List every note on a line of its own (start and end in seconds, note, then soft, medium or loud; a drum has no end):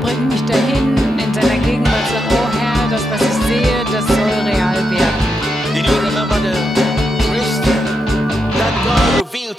0.00 1.83 A3 medium
0.00 1.83 F#4 medium
0.00 1.83 D5 medium
0.07 0.28 D2 medium
0.07 0.28 D3 medium
0.07 0.28 A3 medium
0.07 closed hi-hat medium
0.29 0.50 D2 medium
0.29 0.51 D3 medium
0.29 0.51 A3 medium
0.29 closed hi-hat medium
0.52 0.73 D2 medium
0.52 0.73 D3 medium
0.52 0.73 B3 medium
0.52 snare loud
0.52 closed hi-hat medium
0.52 tambourine loud
0.74 0.96 D2 medium
0.74 0.95 D3 medium
0.74 0.96 A3 medium
0.74 kick medium
0.74 closed hi-hat medium
0.97 1.18 D2 medium
0.97 1.17 D3 medium
0.97 1.18 A3 medium
0.97 kick medium
0.97 closed hi-hat medium
1.19 1.41 D2 medium
1.19 1.39 D3 medium
1.19 1.40 A3 medium
1.19 closed hi-hat medium
1.41 1.63 A1 medium
1.41 1.61 D3 medium
1.41 1.61 B3 medium
1.41 snare loud
1.41 closed hi-hat medium
1.41 tambourine loud
1.63 1.84 D3 medium
1.63 1.85 D3 medium
1.63 1.84 A3 medium
1.63 kick medium
1.63 closed hi-hat medium
1.85 2.03 D2 medium
1.85 2.07 D3 medium
1.85 2.07 A3 medium
1.85 2.07 D4 medium
1.85 2.06 F#5 medium
1.85 kick loud
1.85 crash loud
2.05 2.26 D2 medium
2.05 2.28 D3 medium
2.05 2.28 A3 medium
2.05 2.72 E5 medium
2.05 closed hi-hat medium
2.30 2.47 D2 medium
2.30 2.50 D3 medium
2.30 2.50 A3 medium
2.30 kick medium
2.30 snare medium
2.30 closed hi-hat medium
2.30 tambourine loud
2.43 snare soft
2.52 2.70 D2 medium
2.52 2.73 D3 medium
2.52 2.73 A3 medium
2.52 closed hi-hat medium
2.72 2.92 D2 medium
2.72 2.94 D3 medium
2.72 2.94 A3 medium
2.72 3.20 D5 medium
2.72 kick medium
2.72 closed hi-hat medium
2.96 3.15 D2 medium
2.96 3.17 D3 medium
2.96 3.17 A3 medium
2.96 closed hi-hat medium
3.14 3.40 B4 medium
3.19 3.37 D2 medium
3.19 3.39 D3 medium
3.19 3.39 A3 medium
3.19 snare loud
3.19 closed hi-hat medium
3.19 tambourine loud
3.37 3.61 D3 medium
3.37 3.58 C#5 medium
3.41 3.59 D2 medium
3.41 3.61 A3 medium
3.41 kick medium
3.41 snare soft
3.41 closed hi-hat medium
3.59 4.06 D5 medium
3.63 3.81 D2 medium
3.63 3.84 D3 medium
3.63 3.84 A3 medium
3.63 kick loud
3.63 closed hi-hat medium
3.86 4.04 D2 medium
3.86 4.06 D3 medium
3.86 4.06 A3 medium
3.86 closed hi-hat medium
4.06 4.26 D2 medium
4.06 4.28 D3 medium
4.06 4.28 A3 medium
4.06 4.30 E5 medium
4.06 kick medium
4.06 snare loud
4.06 closed hi-hat medium
4.06 tambourine loud
4.22 snare soft
4.27 4.48 D2 medium
4.27 4.50 D3 medium
4.27 4.50 A3 medium
4.27 5.14 F#5 medium
4.27 closed hi-hat medium
4.52 4.70 D2 medium
4.52 4.72 D3 medium
4.52 4.73 A3 medium
4.52 kick medium
4.52 closed hi-hat medium
4.74 4.92 D2 medium
4.74 4.94 D3 medium
4.74 4.95 A3 medium
4.74 closed hi-hat medium
4.96 5.15 G1 medium
4.96 5.17 G2 medium
4.96 5.18 D3 medium
4.96 5.18 G3 medium
4.96 snare loud
4.96 closed hi-hat medium
4.96 tambourine loud
5.18 5.37 A1 medium
5.18 5.40 A2 medium
5.18 5.40 E3 medium
5.18 5.40 A3 medium
5.18 kick loud
5.18 closed hi-hat medium
5.40 5.59 D2 medium
5.40 5.62 D3 medium
5.40 5.62 A3 medium
5.40 5.63 D4 loud
5.40 5.65 F#5 loud
5.40 closed hi-hat medium
5.45 8.51 A3 medium
5.45 8.51 F#4 medium
5.45 8.51 D5 medium
5.63 5.81 D2 medium
5.63 5.84 D3 medium
5.63 5.84 A3 medium
5.63 6.32 E5 medium
5.63 closed hi-hat medium
5.85 6.03 D2 medium
5.85 6.06 D3 medium
5.85 6.06 A3 medium
5.85 kick medium
5.85 snare loud
5.85 closed hi-hat medium
5.85 tambourine loud
6.08 6.25 D2 medium
6.08 6.28 D3 medium
6.08 6.28 A3 medium
6.08 closed hi-hat medium
6.30 6.48 D2 loud
6.30 6.50 D3 medium
6.30 6.51 A3 medium
6.30 6.39 D5 medium
6.30 kick medium
6.30 closed hi-hat medium
6.53 6.70 D2 medium
6.53 6.73 D3 medium
6.53 6.73 A3 medium
6.53 8.50 F#5 medium
6.53 closed hi-hat medium
6.75 6.92 D2 medium
6.75 6.95 D3 medium
6.75 6.95 A3 medium
6.75 snare loud
6.75 closed hi-hat loud
6.75 tambourine loud
6.97 7.14 D2 medium
6.97 7.17 D3 medium
6.97 7.18 A3 medium
6.97 kick medium
6.97 closed hi-hat medium
7.19 7.36 D2 medium
7.19 7.39 D3 medium
7.19 7.40 A3 medium
7.19 kick loud
7.19 closed hi-hat medium
7.41 7.59 D2 medium
7.41 7.61 D3 medium
7.41 7.62 A3 medium
7.41 closed hi-hat medium
7.63 7.81 D2 medium
7.63 7.83 D3 medium
7.63 7.84 A3 medium
7.63 kick medium
7.63 snare loud
7.63 closed hi-hat medium
7.63 tambourine medium
7.85 8.03 D2 medium
7.85 8.06 D3 medium
7.85 8.06 A3 medium
7.85 closed hi-hat medium
8.07 8.25 D2 loud
8.07 8.28 D3 medium
8.07 8.28 A3 medium
8.07 kick medium
8.07 closed hi-hat medium
8.30 8.48 G#1 medium
8.30 8.50 D3 medium
8.30 8.50 A3 medium
8.30 closed hi-hat medium
8.52 8.70 G1 medium
8.52 8.73 G2 medium
8.52 8.73 D3 medium
8.52 8.73 G3 loud
8.52 snare medium
8.65 high tom medium
8.74 8.92 C2 medium
8.74 8.95 C3 medium
8.74 8.95 G3 medium
8.74 8.96 C4 medium
8.74 mid tom medium
8.87 floor tom medium
8.95 9.20 E1 medium
8.95 9.20 E2 medium
8.95 9.20 B2 medium
8.95 9.20 E3 loud
8.95 9.20 G#3 loud
8.95 9.19 B3 medium
8.95 9.17 E4 loud
8.95 9.20 E5 medium
8.95 kick loud
8.95 crash loud
9.00 9.20 E3 medium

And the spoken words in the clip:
bringt mich dahin, in seiner Gegenwart zu sagen, oh Herr, das, was ich sehe, das soll real werden. Did you remember the priest that God revealed